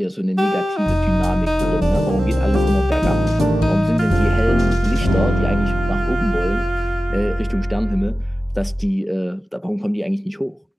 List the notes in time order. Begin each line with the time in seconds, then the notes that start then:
0.38 G4
0.77 D#4
0.86 F1, open hi-hat
1.23 closed hi-hat
1.46 D#4, open hi-hat
1.59 D3 G3 C4 F4 A4, closed hi-hat
1.81 E1 D4, open hi-hat
1.95 C2 D#3 D4 G4 A4 A#4, open hi-hat
2.10 A#3
2.19 C4
2.31 closed hi-hat
2.54 D3 G3 C4 F4 G4, open hi-hat
2.67 open hi-hat
2.91 D#4
3.02 A1 D3 G3 C4 F4 A4, open hi-hat
3.26 snare
3.39 D#3 A3 D4 G4 A#4, closed hi-hat
3.62 D#4, kick, ride
3.98 F4, open hi-hat
4.10 F1 D3 G3 C4 F4 A4, open hi-hat
4.47 C3 F3 A#3 D#4 G4
4.58 snare
4.70 snare
4.83 snare
4.94 snare
5.01 F2 C3
5.05 F1 D#3 G3 F4, kick, crash
5.11 D4 A4